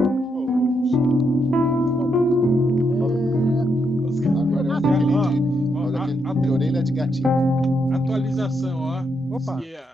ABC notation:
X:1
M:4/4
L:1/16
Q:"Swing 16ths" 1/4=100
K:Ddor
V:1 name="Tine electric piano"
C3 B,3 D4 E4 F2- | F6 z8 z2 | D16 | C12 z4 |]
V:2 name="Tine electric piano" clef=bass
z6 [C,B,E]8- [C,B,E]2 | [C,A,_E]6 [C,A,E]2 z4 [_E,G,_D]2 z2 | [C,^F,C]6 z4 [C,F,C]2 z4 | [C,F,C]6 z8 z2 |]